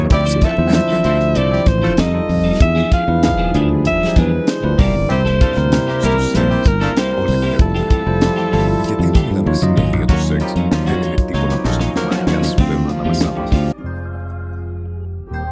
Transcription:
Already playing: F#3 D#4 F4 C#5
0.10 D2 D3 F3 G3 C4 D4 E4 G4 C5 D5, muted clean electric guitar stroke, kick, closed hi-hat
0.26 F3 C4 E4 C5, snare
0.41 F3 A3 C4 E4 F4 A4 E5, kick, closed hi-hat
0.57 E2 F3 D4 E4 C5, muted clean electric guitar stroke
0.72 F3 D4 E4 C5 E5, muted clean electric guitar stroke, snare, closed hi-hat
0.88 F3 C4 E4 F4 A4 C5, snare
1.04 D2 F3 C4 D4 E4 F4 A4 C5, closed hi-hat
1.19 muted clean electric guitar stroke, snare
1.35 C2 F3 A3 C4 E4 F4 A4 D5, closed hi-hat
1.51 G3 C4 E4 G4, muted clean electric guitar stroke
1.66 A1 C5, muted clean electric guitar stroke, kick, snare, closed hi-hat
1.82 F3 A3 C4 E4 F4 A4 C5
1.97 F2 G3 C4 D#4 F4 A4 D#5, snare, closed hi-hat
2.13 G3 D#4 F4 A4, muted clean electric guitar stroke
2.29 F2, muted clean electric guitar stroke, open hi-hat
2.44 G3 C4 D#4 A4
2.60 E2 F3 D4 E4 G#4 E5, kick, closed hi-hat
2.75 F3 B3 D4 G#4, snare
2.90 F3 B3 D4 G#4 F5, kick, closed hi-hat
3.07 E2 F3 D4 E4 B4, muted clean electric guitar stroke
3.22 F3 D4 E4 G#4 F5, muted clean electric guitar stroke, snare, closed hi-hat
3.38 F3 B3 D4 G#4
3.54 D2 F3 B3 D4 E4 G#4, closed hi-hat
3.69 muted clean electric guitar stroke
3.85 E5, muted clean electric guitar stroke, closed hi-hat
4.00 muted clean electric guitar stroke
4.16 E2 F3 B3 D4 G#4 B4, kick, snare, closed hi-hat
4.31 muted clean electric guitar stroke
4.47 C5, snare, closed hi-hat
4.63 D2 F3 D4 E4 B4, muted clean electric guitar stroke
4.78 C2 C3 G3 A#3 C4 D4 E4 G4 A#4 D5, kick, open hi-hat
4.85 E4
4.94 G1, muted clean electric guitar stroke
5.09 C2 G3 C4 E4 G4 C5, muted clean electric guitar stroke, closed hi-hat
5.25 G3 A#3 E4 A4, snare
5.40 G3 A3 A#3 D4 E4 F4 G4 A4, kick, closed hi-hat
5.56 D2 G3 C4 E4 A#4, muted clean electric guitar stroke
5.72 G3 C4 E4 A#4, muted clean electric guitar stroke, snare, closed hi-hat
5.87 G3 A#3 E4 G4 A#4, snare
6.02 C2 G3 A#3 C4 D4 E4 G4 A#4, closed hi-hat
6.10 E4
6.18 muted clean electric guitar stroke, snare
6.33 A#1 G3 A3 A#3 D4 E4 F4 G4 A4 C5, closed hi-hat
6.49 G3 C4 E4 G4, muted clean electric guitar stroke
6.65 G1 A#4, muted clean electric guitar stroke, kick, closed hi-hat
6.80 G3 A3 A#3 D4 E4 F4 A4
6.96 G3 A#3 E4 G4 C5, snare, closed hi-hat
7.12 G3 C4 E4 A#4, muted clean electric guitar stroke
7.27 C2, muted clean electric guitar stroke, open hi-hat
7.42 G3 A#3 E4 G4
7.59 F1 F3 G3 E4 F4 G4 A4 E5, kick, closed hi-hat
7.74 E3 A3 C4 G4, snare
7.89 E3 A3 C4 G4, kick, closed hi-hat
8.05 F1 G3 E4 F4 C5, muted clean electric guitar stroke
8.21 G3 E4 F4 G4, muted clean electric guitar stroke, snare, closed hi-hat
8.36 E3 A3 C4 G4, snare
8.51 G1 E3 G3 A3 C4 E4 F4 G4 A4, open hi-hat
8.68 muted clean electric guitar stroke
8.83 muted clean electric guitar stroke, muted fingered electric bass stroke, closed hi-hat
8.99 F2, muted clean electric guitar stroke
9.14 E3 A3 C4 G4, kick, snare, closed hi-hat
9.30 G2, muted clean electric guitar stroke
9.46 D#2 F#3 D#4 F4 C#5, high tom
9.61 F#2 F#3 D#4 F4 D#5, muted clean electric guitar stroke, mid tom
9.76 G#1 F#3 A#3 C#4 F4, mid tom
9.93 A#1, floor tom
10.08 D#2 F#3 A#3 C#4 D#4 F4 F#4 C#5, kick, closed hi-hat
10.24 snare, closed hi-hat
10.40 F#3 G3 C4 D#4 F4 G4 A#4, muted clean electric guitar stroke, closed hi-hat
10.56 F2 F#3 A#3 C#4 F4, closed hi-hat
10.71 D#2 F3 A#3 C#4 F4, muted clean electric guitar stroke, snare
10.86 F#3 A#3 C#4 D#4 F4 F#4 C#5, snare, closed hi-hat
11.02 F#3 A#3 C#4 F4, closed hi-hat
11.18 muted clean electric guitar stroke, kick, closed hi-hat
11.33 C#2 F#3 A#3 C#4 D#4 F4 C#5, snare
11.49 G3 C4 D#4 G4, muted clean electric guitar stroke, snare
11.64 A#1 F#3 A3 C#4 D#4 F4 A4 D#5, muted clean electric guitar stroke, snare
11.79 F#3 A#3 C#4 F4, snare
11.95 F3 A#3 F#4 A#4 F#5, muted clean electric guitar stroke, snare
12.11 F#3 A#3 C#4 F#4, snare
12.26 D#2 F#3 A#3 C#4 D#4 F4 F#4 C#5, snare
12.42 muted clean electric guitar stroke, snare
12.57 D2 F3 A3 C4 D4 F4 C5 D5 F5 C6, kick, crash
12.73 muted clean electric guitar stroke
12.88 F3, muted clean electric guitar stroke, closed hi-hat
13.04 E2 F3 A3 C4 D4 F4 G4
13.20 muted clean electric guitar stroke, snare, closed hi-hat
13.35 A3 D4 E4 G4, muted clean electric guitar stroke
13.43 F4
13.51 D2 F3 A3 C4 F4, kick, open hi-hat
13.67 muted clean electric guitar stroke, snare

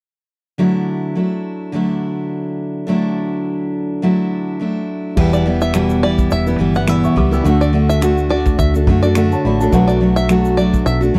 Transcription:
0.58 D3 F#3 A3 D4 E4
1.15 F#3 A3 D4 E4
1.72 D3 F#3 A3 D4 E4
2.87 D3 F#3 A3 D4 E4
4.02 D3 F#3 A3 D4 E4
4.60 F#3 A3 D4 E4
5.16 E1 E2 B2 E3 G3 B3 E4 G4 B4 G5, kick, crash
5.33 D5, shaker
5.46 E3 G3 B3 E4
5.61 E5, shaker
5.74 E2 B2 E3 G3 B3 E4, finger snap, shaker
5.90 shaker
6.03 E3 G3 B3 E4 D5
6.18 kick, shaker
6.31 E1 E5, shaker
6.47 E3 G3 B3 E4, shaker
6.59 G1 E3 G3 B3 E4
6.75 E3 G3 B3 E4 F#5, shaker
6.87 E2 B2 E3 G3 B3 E4 D5 E5 B5, finger snap, shaker
7.04 E5 C#6, shaker
7.16 C#2 E3 G3 B3 E4 F#5 D6, kick
7.31 E3 G3 B3 E4 G5 E6, shaker
7.44 D2 D3 A3 D4 F#4 A4 F#5, shaker
7.61 D5, shaker
7.73 D3 A3 D4 F#4
7.89 E5, shaker
8.01 D3 A3 D4 F#4, finger snap, shaker
8.18 shaker
8.29 D3 A3 D4 F#4 D5
8.46 finger snap, kick, shaker
8.59 D2 E5, kick, shaker
8.74 A3 D4 F#4, shaker
8.87 F#2 D3 A3 D4 F#4, kick
9.02 A3 D4 F#4 D5, shaker
9.15 D3 A3 D4 F#4 A4 F#5, finger snap, shaker
9.32 C#5 A5, shaker
9.45 A1 D3 A3 D4 F#4 D5 B5
9.60 A3 D4 F#4 C#5 A5, shaker
9.71 B1 B2 F#3 A3 D4 F#4 A4 B4, kick, shaker
9.75 F#5
9.88 D5, shaker
10.01 F#3 A3 D4 F#4
10.16 E5, shaker
10.29 B2 F#3 A3 D4 F#4, finger snap, shaker
10.45 shaker
10.57 F#3 A3 D4 F#4 D5, shaker
10.74 kick, shaker
10.86 B1 E5, shaker
11.01 A3 D4 F#4, shaker
11.14 D2 F#3 A3

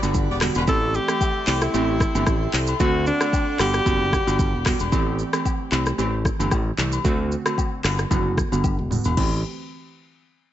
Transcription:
Already playing: G4 D5 F#5 B5
0.02 G1 D3 G3 B3 F#4, high agogo, shaker
0.14 kick, shaker
0.29 E1 B3 G4 D5
0.41 D3 G3 B3 F#4, cross-stick, clap, open hi-hat, shaker
0.55 E1 G3 F#4 B4, high agogo, shaker
0.67 A1 E3 A3 C4 G4 A4 E5 G5 C6, kick, high agogo, shaker
0.94 G4, shaker
1.08 E3 A3 C4 G4, cross-stick, high agogo, shaker
1.21 kick, low woodblock, shaker
1.47 C2 E3 A3 C4 G4, clap, open hi-hat, high agogo, shaker
1.61 E4, cross-stick, shaker
1.74 A1 E3 A3 C4 G4, high agogo, shaker
2.00 kick, cross-stick, shaker
2.15 G1 E3 A3 C4 G4, high agogo, shaker
2.27 A1, kick, cross-stick, shaker
2.53 C2, clap, open hi-hat, shaker
2.67 high agogo, shaker
2.80 D2 D3 A3 C4 F#4 D5 F#5, kick, high agogo, shaker
3.06 D4, shaker
3.21 D3 A3 C4 F#4, cross-stick, high agogo, shaker
3.33 kick, low woodblock, shaker
3.59 G1 D3 G3 B3 F#4 G4 B5, cross-stick, clap, open hi-hat, high agogo, shaker
3.73 cross-stick, shaker
3.86 F#1 D3 G3 B3 F#4, kick, high agogo, shaker
4.13 kick, cross-stick, shaker
4.27 G1 D3 G3 B3 F#4, high agogo, shaker
4.39 kick, shaker
4.54 E1
4.65 D3 G3 B3 F#4, kick, cross-stick, clap, open hi-hat, shaker
4.79 E1, high agogo, shaker
4.92 A1 E3 A3 C4 G4, kick, high agogo, shaker
5.19 shaker
5.33 E3 A3 C4 G4, cross-stick, high agogo, shaker
5.45 kick, low woodblock, shaker
5.72 C2 E3 A3 C4 G4, clap, high agogo, shaker
5.86 cross-stick, shaker
5.98 A1 E3 A3 C4 G4, high agogo, shaker
6.25 kick, cross-stick, shaker
6.39 G1 E3 A3 C4 G4, high agogo, shaker
6.51 A1, kick, cross-stick, low woodblock, shaker
6.78 C2 E3 A3 C4 G4, clap, shaker
6.92 high agogo, shaker
7.04 D2 D3 A3 C4 F#4, kick, high agogo, shaker
7.32 shaker
7.46 D3 A3 C4 F#4, cross-stick, high agogo, shaker
7.58 kick, low woodblock, shaker
7.84 G1 D3 G3 B3 F#4, cross-stick, clap, open hi-hat, high agogo, shaker
7.98 cross-stick, shaker
8.11 F#1 D3 G3 B3 F#4, kick, high agogo, shaker
8.37 kick, cross-stick, shaker
8.52 G1 D3 G3 B3 F#4, high agogo, shaker
8.64 kick, high tom, low woodblock, shaker
8.79 E1, mid tom
8.90 D3 G3 B3 F#4, mid tom, open hi-hat, shaker
9.04 E1, floor tom, high agogo, shaker
9.17 A1 E3 A3 C4 G4, kick, crash, high agogo

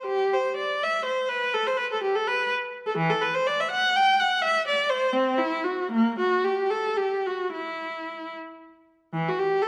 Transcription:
0.06 G4
0.34 C5
0.57 D5
0.84 E5
1.06 C5
1.29 B4
1.54 A4
1.67 C5
1.78 B4
1.93 A4
2.03 G4
2.16 A4
2.28 B4
2.87 A4
2.97 E3
3.10 A4
3.22 B4
3.35 C5
3.47 D5
3.61 E5
3.71 F#5
3.96 G5
4.20 F#5
4.43 E5
4.68 D5
4.90 C5
5.14 C4
5.39 E4
5.65 F#4
5.92 A#3
6.20 F#4
6.45 G4
6.71 A4
6.98 G4
7.27 F#4
7.53 E4
9.13 E3
9.29 F#4
9.39 G4
9.63 A4

